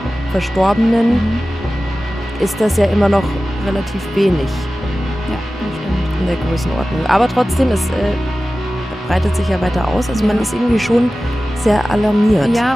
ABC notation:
X:1
M:3/4
L:1/8
Q:1/4=113
K:B
V:1 name="Overdriven electric guitar" clef=bass
[C,,G,,C,E,G,C] [C,E,G,C] [C,E,G,C] [C,,G,,C,E,G,C] [C,E,G,C] [C,E,G,C] | [C,,G,,C,E,G,C] [C,E,G,C] [C,E,G,C] [C,,G,,C,E,G,C] [C,E,G,C] [C,E,G,C] | [G,,D,G,B,DG] [G,B,DG] [G,B,DG] [G,,D,G,B,DG] [G,B,DG] [G,B,DG] | [G,,D,G,B,DG] [G,B,DG] [G,B,DG] [G,,D,G,B,DG] [G,B,DG] [G,B,DG] |
[B,,,F,,B,,F,D] [B,,F,D] [F,,B,,F,D] [B,,,F,,B,,F,D] [F,,B,,F,D] [B,,F,D] | [B,,,F,,B,,F,D] [B,,F,D] [F,,B,,F,D] [B,,,F,,B,,F,D] [F,,B,,F,D] [B,,F,D] | [E,,B,,E,G,B,E] [E,G,B,E] [E,G,B,E] [E,,B,,E,G,B,E] [E,G,B,E] [E,G,B,E] | [E,,B,,E,G,B,E] [E,G,B,E] [E,G,B,E] [E,,B,,E,G,B,E] [E,G,B,E] [E,G,B,E] |]
V:2 name="Fingered electric bass" clef=bass
B,,,,4 E,,,2 | B,,,,4 E,,,2 | B,,,,4 B,,,,2 | B,,,,4 B,,,,2 |
B,,,,4 D,,,2 | B,,,,4 D,,,2 | B,,,,4 G,,,2 | B,,,,4 G,,,2 |]